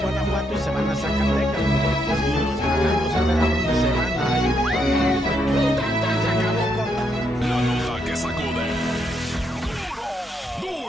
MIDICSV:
0, 0, Header, 1, 6, 480
1, 0, Start_track
1, 0, Key_signature, 4, "major"
1, 0, Tempo, 520833
1, 1445, Time_signature, 4, 2, 24, 8
1, 2892, Tempo, 532860
1, 6252, Tempo, 561272
1, 8789, End_track
2, 0, Start_track
2, 0, Title_t, "Violin section"
2, 0, Program_c, 0, 48
2, 11, Note_on_c, 0, 75, 122
2, 478, Note_on_c, 0, 73, 120
2, 487, Note_off_c, 0, 75, 0
2, 946, Note_off_c, 0, 73, 0
2, 959, Note_on_c, 0, 76, 127
2, 1200, Note_on_c, 0, 73, 123
2, 1201, Note_off_c, 0, 76, 0
2, 1442, Note_on_c, 0, 76, 127
2, 1444, Note_off_c, 0, 73, 0
2, 1924, Note_on_c, 0, 80, 127
2, 1926, Note_off_c, 0, 76, 0
2, 2163, Note_on_c, 0, 81, 127
2, 2167, Note_off_c, 0, 80, 0
2, 2236, Note_off_c, 0, 81, 0
2, 2405, Note_on_c, 0, 80, 127
2, 2879, Note_off_c, 0, 80, 0
2, 2890, Note_on_c, 0, 78, 127
2, 3121, Note_on_c, 0, 76, 127
2, 3128, Note_off_c, 0, 78, 0
2, 3359, Note_off_c, 0, 76, 0
2, 3361, Note_on_c, 0, 75, 127
2, 3601, Note_on_c, 0, 76, 127
2, 3605, Note_off_c, 0, 75, 0
2, 3844, Note_off_c, 0, 76, 0
2, 3847, Note_on_c, 0, 78, 127
2, 4081, Note_off_c, 0, 78, 0
2, 4081, Note_on_c, 0, 80, 127
2, 4316, Note_on_c, 0, 78, 127
2, 4322, Note_off_c, 0, 80, 0
2, 4790, Note_on_c, 0, 76, 127
2, 4801, Note_off_c, 0, 78, 0
2, 4862, Note_off_c, 0, 76, 0
2, 5041, Note_on_c, 0, 75, 127
2, 5281, Note_off_c, 0, 75, 0
2, 5283, Note_on_c, 0, 76, 127
2, 5995, Note_off_c, 0, 76, 0
2, 6003, Note_on_c, 0, 81, 113
2, 6247, Note_off_c, 0, 81, 0
2, 6254, Note_on_c, 0, 80, 107
2, 6482, Note_off_c, 0, 80, 0
2, 6482, Note_on_c, 0, 76, 105
2, 6550, Note_off_c, 0, 76, 0
2, 6715, Note_on_c, 0, 78, 111
2, 7183, Note_off_c, 0, 78, 0
2, 7193, Note_on_c, 0, 76, 111
2, 8789, Note_off_c, 0, 76, 0
2, 8789, End_track
3, 0, Start_track
3, 0, Title_t, "Violin section"
3, 0, Program_c, 1, 48
3, 17, Note_on_c, 1, 63, 104
3, 489, Note_off_c, 1, 63, 0
3, 490, Note_on_c, 1, 61, 112
3, 962, Note_off_c, 1, 61, 0
3, 967, Note_on_c, 1, 64, 109
3, 1200, Note_off_c, 1, 64, 0
3, 1208, Note_on_c, 1, 61, 125
3, 1448, Note_off_c, 1, 61, 0
3, 1452, Note_on_c, 1, 64, 127
3, 1922, Note_off_c, 1, 64, 0
3, 1929, Note_on_c, 1, 68, 127
3, 2169, Note_off_c, 1, 68, 0
3, 2169, Note_on_c, 1, 69, 125
3, 2405, Note_off_c, 1, 69, 0
3, 2413, Note_on_c, 1, 68, 127
3, 2888, Note_on_c, 1, 66, 126
3, 2893, Note_off_c, 1, 68, 0
3, 2961, Note_off_c, 1, 66, 0
3, 3129, Note_on_c, 1, 64, 127
3, 3201, Note_off_c, 1, 64, 0
3, 3367, Note_on_c, 1, 63, 127
3, 3603, Note_off_c, 1, 63, 0
3, 3612, Note_on_c, 1, 64, 110
3, 3684, Note_off_c, 1, 64, 0
3, 3842, Note_on_c, 1, 66, 125
3, 4078, Note_off_c, 1, 66, 0
3, 4083, Note_on_c, 1, 68, 117
3, 4323, Note_off_c, 1, 68, 0
3, 4323, Note_on_c, 1, 66, 127
3, 4795, Note_off_c, 1, 66, 0
3, 4797, Note_on_c, 1, 64, 124
3, 5042, Note_off_c, 1, 64, 0
3, 5045, Note_on_c, 1, 63, 123
3, 5282, Note_on_c, 1, 64, 127
3, 5283, Note_off_c, 1, 63, 0
3, 6009, Note_off_c, 1, 64, 0
3, 6010, Note_on_c, 1, 69, 110
3, 6082, Note_off_c, 1, 69, 0
3, 6245, Note_on_c, 1, 68, 101
3, 6313, Note_off_c, 1, 68, 0
3, 6481, Note_on_c, 1, 64, 97
3, 6710, Note_off_c, 1, 64, 0
3, 6717, Note_on_c, 1, 66, 98
3, 7184, Note_off_c, 1, 66, 0
3, 7192, Note_on_c, 1, 64, 106
3, 8789, Note_off_c, 1, 64, 0
3, 8789, End_track
4, 0, Start_track
4, 0, Title_t, "Viola section"
4, 0, Program_c, 2, 48
4, 6, Note_on_c, 2, 54, 82
4, 6, Note_on_c, 2, 56, 81
4, 80, Note_off_c, 2, 54, 0
4, 80, Note_off_c, 2, 56, 0
4, 245, Note_on_c, 2, 56, 85
4, 247, Note_on_c, 2, 54, 87
4, 319, Note_off_c, 2, 56, 0
4, 321, Note_off_c, 2, 54, 0
4, 482, Note_on_c, 2, 56, 95
4, 483, Note_on_c, 2, 52, 99
4, 556, Note_off_c, 2, 56, 0
4, 557, Note_off_c, 2, 52, 0
4, 724, Note_on_c, 2, 52, 83
4, 724, Note_on_c, 2, 56, 85
4, 797, Note_off_c, 2, 52, 0
4, 797, Note_off_c, 2, 56, 0
4, 960, Note_on_c, 2, 52, 94
4, 962, Note_on_c, 2, 56, 94
4, 1033, Note_off_c, 2, 52, 0
4, 1035, Note_off_c, 2, 56, 0
4, 1198, Note_on_c, 2, 52, 80
4, 1199, Note_on_c, 2, 56, 86
4, 1272, Note_off_c, 2, 52, 0
4, 1272, Note_off_c, 2, 56, 0
4, 1441, Note_on_c, 2, 52, 106
4, 1443, Note_on_c, 2, 57, 101
4, 1515, Note_off_c, 2, 52, 0
4, 1516, Note_off_c, 2, 57, 0
4, 1686, Note_on_c, 2, 52, 93
4, 1686, Note_on_c, 2, 57, 97
4, 1760, Note_off_c, 2, 52, 0
4, 1760, Note_off_c, 2, 57, 0
4, 1926, Note_on_c, 2, 52, 90
4, 1926, Note_on_c, 2, 57, 85
4, 1999, Note_off_c, 2, 52, 0
4, 2000, Note_off_c, 2, 57, 0
4, 2165, Note_on_c, 2, 52, 92
4, 2167, Note_on_c, 2, 57, 92
4, 2239, Note_off_c, 2, 52, 0
4, 2241, Note_off_c, 2, 57, 0
4, 2407, Note_on_c, 2, 54, 104
4, 2407, Note_on_c, 2, 57, 104
4, 2480, Note_off_c, 2, 57, 0
4, 2481, Note_off_c, 2, 54, 0
4, 2651, Note_on_c, 2, 57, 86
4, 2653, Note_on_c, 2, 54, 90
4, 2725, Note_off_c, 2, 57, 0
4, 2726, Note_off_c, 2, 54, 0
4, 2889, Note_on_c, 2, 54, 98
4, 2891, Note_on_c, 2, 57, 98
4, 2961, Note_off_c, 2, 54, 0
4, 2963, Note_off_c, 2, 57, 0
4, 3128, Note_on_c, 2, 54, 87
4, 3128, Note_on_c, 2, 57, 90
4, 3200, Note_off_c, 2, 54, 0
4, 3200, Note_off_c, 2, 57, 0
4, 3367, Note_on_c, 2, 51, 99
4, 3367, Note_on_c, 2, 56, 104
4, 3439, Note_off_c, 2, 51, 0
4, 3439, Note_off_c, 2, 56, 0
4, 3608, Note_on_c, 2, 51, 96
4, 3608, Note_on_c, 2, 56, 96
4, 3680, Note_off_c, 2, 51, 0
4, 3680, Note_off_c, 2, 56, 0
4, 3843, Note_on_c, 2, 51, 97
4, 3844, Note_on_c, 2, 56, 86
4, 3915, Note_off_c, 2, 51, 0
4, 3916, Note_off_c, 2, 56, 0
4, 4083, Note_on_c, 2, 51, 89
4, 4085, Note_on_c, 2, 56, 88
4, 4155, Note_off_c, 2, 51, 0
4, 4157, Note_off_c, 2, 56, 0
4, 4320, Note_on_c, 2, 52, 103
4, 4322, Note_on_c, 2, 56, 101
4, 4392, Note_off_c, 2, 52, 0
4, 4394, Note_off_c, 2, 56, 0
4, 4562, Note_on_c, 2, 56, 85
4, 4564, Note_on_c, 2, 52, 91
4, 4634, Note_off_c, 2, 56, 0
4, 4636, Note_off_c, 2, 52, 0
4, 4806, Note_on_c, 2, 56, 98
4, 4807, Note_on_c, 2, 52, 96
4, 4878, Note_off_c, 2, 56, 0
4, 4879, Note_off_c, 2, 52, 0
4, 5047, Note_on_c, 2, 52, 86
4, 5049, Note_on_c, 2, 56, 82
4, 5119, Note_off_c, 2, 52, 0
4, 5121, Note_off_c, 2, 56, 0
4, 5284, Note_on_c, 2, 57, 109
4, 5285, Note_on_c, 2, 54, 111
4, 6214, Note_off_c, 2, 54, 0
4, 6214, Note_off_c, 2, 57, 0
4, 6252, Note_on_c, 2, 52, 89
4, 6253, Note_on_c, 2, 56, 95
4, 6706, Note_off_c, 2, 56, 0
4, 6715, Note_off_c, 2, 52, 0
4, 6715, Note_on_c, 2, 51, 88
4, 6715, Note_on_c, 2, 59, 86
4, 7184, Note_off_c, 2, 59, 0
4, 7193, Note_off_c, 2, 51, 0
4, 7196, Note_on_c, 2, 59, 79
4, 7198, Note_on_c, 2, 56, 83
4, 8789, Note_off_c, 2, 56, 0
4, 8789, Note_off_c, 2, 59, 0
4, 8789, End_track
5, 0, Start_track
5, 0, Title_t, "Cello section"
5, 0, Program_c, 3, 48
5, 7, Note_on_c, 3, 36, 94
5, 428, Note_off_c, 3, 36, 0
5, 489, Note_on_c, 3, 37, 103
5, 905, Note_off_c, 3, 37, 0
5, 960, Note_on_c, 3, 37, 104
5, 1388, Note_off_c, 3, 37, 0
5, 1446, Note_on_c, 3, 37, 112
5, 1871, Note_off_c, 3, 37, 0
5, 1926, Note_on_c, 3, 37, 103
5, 2352, Note_off_c, 3, 37, 0
5, 2410, Note_on_c, 3, 39, 118
5, 2834, Note_off_c, 3, 39, 0
5, 2887, Note_on_c, 3, 39, 107
5, 3309, Note_off_c, 3, 39, 0
5, 3361, Note_on_c, 3, 47, 111
5, 3788, Note_off_c, 3, 47, 0
5, 3844, Note_on_c, 3, 47, 106
5, 4266, Note_off_c, 3, 47, 0
5, 4319, Note_on_c, 3, 49, 120
5, 4745, Note_off_c, 3, 49, 0
5, 4800, Note_on_c, 3, 49, 110
5, 5228, Note_off_c, 3, 49, 0
5, 5286, Note_on_c, 3, 45, 104
5, 6214, Note_off_c, 3, 45, 0
5, 6249, Note_on_c, 3, 47, 95
5, 7190, Note_on_c, 3, 40, 78
5, 7191, Note_off_c, 3, 47, 0
5, 8789, Note_off_c, 3, 40, 0
5, 8789, End_track
6, 0, Start_track
6, 0, Title_t, "Double bass section"
6, 0, Program_c, 4, 48
6, 13, Note_on_c, 4, 36, 103
6, 431, Note_off_c, 4, 36, 0
6, 483, Note_on_c, 4, 37, 103
6, 902, Note_off_c, 4, 37, 0
6, 963, Note_on_c, 4, 37, 115
6, 1389, Note_off_c, 4, 37, 0
6, 1445, Note_on_c, 4, 37, 112
6, 1871, Note_off_c, 4, 37, 0
6, 1925, Note_on_c, 4, 37, 113
6, 2351, Note_off_c, 4, 37, 0
6, 2406, Note_on_c, 4, 39, 126
6, 2832, Note_off_c, 4, 39, 0
6, 2886, Note_on_c, 4, 39, 125
6, 3308, Note_off_c, 4, 39, 0
6, 3361, Note_on_c, 4, 35, 119
6, 3788, Note_off_c, 4, 35, 0
6, 3842, Note_on_c, 4, 35, 119
6, 4265, Note_off_c, 4, 35, 0
6, 4322, Note_on_c, 4, 37, 114
6, 4747, Note_off_c, 4, 37, 0
6, 4801, Note_on_c, 4, 37, 114
6, 5229, Note_off_c, 4, 37, 0
6, 5285, Note_on_c, 4, 33, 106
6, 6214, Note_off_c, 4, 33, 0
6, 6251, Note_on_c, 4, 35, 95
6, 7189, Note_on_c, 4, 28, 80
6, 7192, Note_off_c, 4, 35, 0
6, 8789, Note_off_c, 4, 28, 0
6, 8789, End_track
0, 0, End_of_file